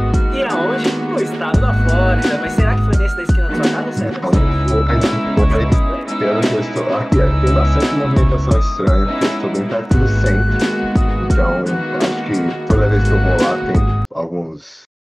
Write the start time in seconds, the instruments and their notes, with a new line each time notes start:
Already playing: upright bass G#1, string section D#3 G#3 A#3 B3 F#4, flute D#6
0.14 flute F6, kick, closed hi-hat
0.48 string section D#3 G#3 A#3 B3 F#4, flute F#6, shaker
0.84 finger snap, snare, closed hi-hat
1.18 shaker
1.53 upright bass G#1, string section D#3 G#3 A#3 B3 F#4, flute F#6, kick, closed hi-hat
1.89 closed hi-hat, shaker
2.22 finger snap, snare, closed hi-hat
2.46 muted upright bass stroke
2.58 upright bass G#1, flute D#6, kick, shaker
2.93 flute F6, kick, closed hi-hat
3.29 flute F#6, kick, closed hi-hat, shaker
3.48 string section D#3 G#3 A#3 B3 F#4
3.63 finger snap, snare, closed hi-hat
3.97 shaker
4.33 upright bass C#2, string section G#3 B3 C#4 D#4 E4, flute E6, kick, closed hi-hat
4.68 closed hi-hat, shaker
4.87 string section G#3 B3 C#4 D#4 E4
5.01 finger snap, snare, closed hi-hat
5.25 muted upright bass stroke
5.37 upright bass C#2, flute C#6, kick, shaker
5.72 flute D#6, kick, closed hi-hat
6.06 string section G#3 B3 C#4 D#4 E4, flute E6, shaker
6.42 finger snap, snare, closed hi-hat
6.76 shaker
7.11 upright bass C#2, string section G#3 B3 C#4 D#4 E4, flute E6, kick, closed hi-hat
7.47 closed hi-hat, shaker
7.80 finger snap, snare, closed hi-hat
8.04 muted upright bass stroke
8.16 upright bass C#2, flute C#6, kick, shaker
8.51 flute D#6, kick, closed hi-hat
8.86 flute E6, kick, shaker
9.06 string section G#3 B3 C#4 D#4 E4
9.21 finger snap, snare, closed hi-hat
9.55 shaker
9.90 upright bass G#1, string section D#3 G#3 A#3 B3 F#4, flute F#6, kick, closed hi-hat
10.26 closed hi-hat, shaker
10.47 string section D#3 G#3 A#3 B3 F#4
10.60 finger snap, snare, closed hi-hat
10.83 muted upright bass stroke
10.96 upright bass G#1, flute D#6, kick, shaker
11.30 flute F6, kick, closed hi-hat
11.65 string section D#3 G#3 A#3 B3 F#4, flute F#6, shaker
12.00 finger snap, snare, closed hi-hat
12.34 shaker
12.69 upright bass G#1, string section D#3 G#3 A#3 B3 F#4, flute F#6, kick, closed hi-hat
13.05 closed hi-hat, shaker
13.39 finger snap, snare, closed hi-hat
13.62 muted upright bass stroke
13.75 upright bass G#1, flute D#6, kick, shaker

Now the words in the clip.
E aonde? No estado da Flórida. Mas será que foi nesse da esquina da sua casa, César? Não, você ouviu foi, não foi. Pelo que eu estou. Aqui, tem bastante movimentação estranha, porque eu estou bem perto do centro. Então, acho que toda vez que eu vou lá tem alguns